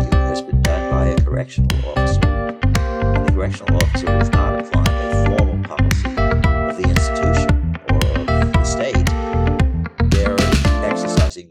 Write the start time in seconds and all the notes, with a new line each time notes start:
0.12 C2 C4 G4 D5, kick
0.53 C2
0.65 C4 G4 D5, finger snap, kick
0.91 C2
1.18 muted fingered electric bass stroke, kick
1.31 C3
1.58 C2
1.70 C3, finger snap, kick
1.96 C2 C4 G4 D5
2.10 F#1
2.22 A#3 D4 G4 D5, kick
2.49 muted clean electric guitar stroke
2.63 G1 C4
2.75 A#3 G4 C5, finger snap, kick
3.02 G1, muted clean electric guitar stroke
3.16 D4
3.28 D4, muted fingered electric bass stroke, kick
3.42 G2
3.54 muted clean electric guitar stroke
3.68 G1 C4
3.81 G1, finger snap, kick
3.95 C4
4.07 F#1 A#3 G4 D5, muted clean electric guitar stroke
4.21 A#3
4.33 G1 A#3 D4 G4 D5, kick
4.60 muted clean electric guitar stroke
4.74 G1 C4
4.86 A#3 G4 D5, finger snap, kick
5.12 G1, muted clean electric guitar stroke
5.26 D4
5.38 D4, muted fingered electric bass stroke, kick
5.53 G2
5.65 muted clean electric guitar stroke
5.79 G1 C4
5.91 G2, finger snap, kick
6.05 C4
6.17 G1 A#3 G4 E5, muted clean electric guitar stroke
6.31 D#1 A#3
6.44 E1 A#3 E4 G4 E5, kick
6.70 muted clean electric guitar stroke
6.84 E1 C4
6.96 A#3 G4 E5, finger snap, kick
7.23 E1, muted clean electric guitar stroke
7.37 D4
7.49 D4, muted fingered electric bass stroke, kick
7.63 E2
7.75 muted clean electric guitar stroke
7.89 G1 C4
8.02 finger snap, kick
8.16 C4
8.28 D#1 A#3 G4 E5, muted clean electric guitar stroke
8.42 A#3
8.54 E1 A#3 E4 G4 E5, kick
8.81 muted clean electric guitar stroke
8.95 E1 C4
9.07 A#3 G4 A4, finger snap, kick
9.33 E1, muted clean electric guitar stroke
9.47 D4
9.60 C4, muted fingered electric bass stroke, kick
9.74 E2
9.86 muted clean electric guitar stroke
10.00 E1 A#3
10.12 E2, kick, snare
10.26 A#3
10.38 E1 A#3 G4 E5, muted clean electric guitar stroke, snare
10.52 C#2 A3, snare
10.65 F3 A3 D4 F4 A4 D5, kick, snare, riser
10.91 C4
11.05 muted clean electric guitar stroke
11.17 kick, snare